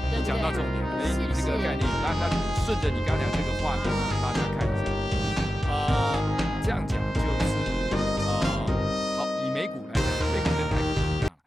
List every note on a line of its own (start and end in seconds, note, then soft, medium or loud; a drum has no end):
0.00 0.24 C2 medium
0.00 0.50 C3 medium
0.00 0.15 G3 medium
0.00 0.16 C4 medium
0.00 0.16 D#4 medium
0.00 0.58 G4 medium
0.00 0.16 C5 medium
0.15 0.43 G3 medium
0.15 0.43 C4 medium
0.15 0.43 D#4 medium
0.15 0.43 C5 medium
0.28 0.49 C2 loud
0.53 0.85 C2 medium
0.53 0.81 G3 medium
0.53 0.81 C4 medium
0.53 0.81 D#4 medium
0.53 0.83 F4 medium
0.53 0.81 A#4 medium
0.82 1.09 D#4 medium
0.92 1.28 G3 medium
0.92 1.29 C4 soft
0.92 1.29 D#4 medium
0.92 1.29 D#5 medium
1.05 1.26 C2 medium
1.05 1.34 F4 medium
1.30 1.51 C2 loud
1.30 1.57 D#4 medium
1.43 1.70 G3 medium
1.43 1.71 C4 soft
1.43 1.71 D#4 soft
1.43 1.71 C5 medium
1.55 1.77 C2 medium
1.55 1.81 G4 medium
1.81 2.02 F1 medium
1.81 2.54 C3 medium
1.81 2.09 G#3 medium
1.81 2.09 D#4 medium
1.81 2.09 F4 medium
1.81 2.10 A#4 medium
1.81 2.09 C5 medium
1.81 kick medium
1.81 closed hi-hat medium
1.81 crash medium
2.07 2.28 F1 medium
2.07 2.83 G#4 medium
2.07 closed hi-hat medium
2.19 2.83 G#3 medium
2.19 2.83 D#4 medium
2.19 2.83 F4 medium
2.19 2.84 C5 medium
2.32 2.53 F1 medium
2.32 snare loud
2.32 clap medium
2.32 closed hi-hat medium
2.57 2.78 F1 loud
2.57 kick medium
2.57 closed hi-hat medium
2.82 3.04 F1 medium
2.82 3.87 C5 medium
2.82 kick medium
2.82 closed hi-hat medium
3.08 3.29 G1 medium
3.08 3.63 G#3 medium
3.08 3.63 D#4 medium
3.08 3.63 F4 medium
3.08 3.63 G4 medium
3.08 kick medium
3.08 closed hi-hat medium
3.21 snare soft
3.33 3.55 F1 loud
3.33 snare medium
3.33 clap medium
3.33 closed hi-hat medium
3.59 3.80 F1 medium
3.59 closed hi-hat medium
3.84 4.05 G1 loud
3.84 4.57 G2 medium
3.84 4.21 G3 medium
3.84 4.21 A#3 medium
3.84 4.21 D#4 medium
3.84 4.21 A#4 medium
3.84 4.13 A#4 medium
3.84 closed hi-hat medium
4.10 4.31 G1 medium
4.10 4.36 G#4 medium
4.10 closed hi-hat medium
4.35 4.56 G1 medium
4.35 4.54 G3 medium
4.35 4.54 A#3 medium
4.35 4.54 D#4 medium
4.35 4.48 G4 medium
4.35 4.54 A#4 medium
4.35 snare loud
4.35 clap medium
4.35 closed hi-hat medium
4.61 4.82 G1 loud
4.61 5.34 G3 medium
4.61 5.34 A#3 medium
4.61 5.34 D#4 medium
4.61 5.59 G4 medium
4.61 5.34 C#5 medium
4.61 kick medium
4.61 closed hi-hat medium
4.86 5.07 G1 medium
4.86 closed hi-hat medium
5.11 5.33 G#1 medium
5.11 kick medium
5.11 closed hi-hat medium
5.25 snare soft
5.37 5.58 G1 loud
5.37 snare loud
5.37 clap medium
5.37 closed hi-hat medium
5.63 5.84 G1 medium
5.63 5.90 G4 medium
5.63 kick medium
5.63 closed hi-hat medium
5.88 6.09 G#1 loud
5.88 6.60 G#2 medium
5.88 6.61 D#3 medium
5.88 6.15 G#3 medium
5.88 6.15 C4 medium
5.88 6.16 D#4 medium
5.88 6.16 A#4 medium
5.88 kick medium
5.88 closed hi-hat medium
6.13 6.34 G#1 loud
6.13 6.63 G#4 medium
6.13 closed hi-hat medium
6.26 6.90 G#3 medium
6.26 6.90 C4 medium
6.26 6.90 D#4 medium
6.26 6.90 A#4 medium
6.39 6.60 G#1 loud
6.39 snare loud
6.39 clap medium
6.39 closed hi-hat medium
6.64 6.85 G#1 medium
6.64 kick medium
6.64 closed hi-hat medium
6.90 7.11 G#1 medium
6.90 7.95 C5 medium
6.90 kick medium
6.90 closed hi-hat medium
7.15 7.36 A#1 medium
7.15 7.70 G#3 medium
7.15 7.70 C4 medium
7.15 7.70 D#4 medium
7.15 7.70 A#4 medium
7.15 kick medium
7.15 closed hi-hat medium
7.28 snare soft
7.40 7.62 G#1 loud
7.40 snare loud
7.40 clap medium
7.40 closed hi-hat medium
7.66 7.87 F1 medium
7.66 closed hi-hat medium
7.91 8.13 G1 loud
7.91 8.64 G2 medium
7.91 8.28 G3 medium
7.91 8.28 C4 medium
7.91 8.28 D#4 medium
7.91 8.28 A#4 medium
7.91 8.18 D#5 medium
7.91 closed hi-hat medium
8.17 8.38 G1 medium
8.17 8.41 D#5 loud
8.17 closed hi-hat medium
8.42 8.63 G1 loud
8.42 8.61 G3 medium
8.42 8.61 C4 medium
8.42 8.61 D#4 medium
8.42 8.61 C5 medium
8.42 8.55 F5 medium
8.42 snare loud
8.42 clap medium
8.42 closed hi-hat medium
8.67 8.89 G1 loud
8.67 9.40 G3 medium
8.67 9.41 C4 medium
8.67 9.41 D#4 medium
8.67 9.41 A#4 medium
8.67 9.66 D#5 loud
8.67 kick medium
8.67 closed hi-hat medium
9.95 10.16 D#2 loud
9.95 10.68 A#2 medium
9.95 10.22 D#4 medium
9.95 10.23 G4 medium
9.95 10.23 A#4 medium
9.95 10.23 C5 loud
9.95 kick loud
9.95 open hi-hat medium
9.95 crash medium
10.20 10.41 D#2 medium
10.20 10.46 A#4 loud
10.20 open hi-hat medium
10.33 10.97 D#4 medium
10.33 10.97 G4 medium
10.33 10.97 A#4 medium
10.46 10.67 D#2 medium
10.46 10.74 A#4 medium
10.46 snare loud
10.46 clap medium
10.46 open hi-hat loud
10.59 open hi-hat medium
10.71 10.92 D#2 loud
10.71 11.23 G4 loud
10.71 kick medium
10.71 open hi-hat medium
10.96 11.17 D#2 loud
10.96 kick medium
10.96 open hi-hat medium
11.22 11.28 D#2 loud
11.22 11.28 D#4 medium
11.22 11.28 G4 medium
11.22 11.28 A#4 medium
11.22 kick medium
11.22 open hi-hat medium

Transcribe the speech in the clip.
你讲到重点了，哎，你这个概念有，那那顺着你刚才讲这个画面啊，给大家看一下。嗯，呃，这样讲就是呃，好，以美股来讲了，美股跟台股都一样了。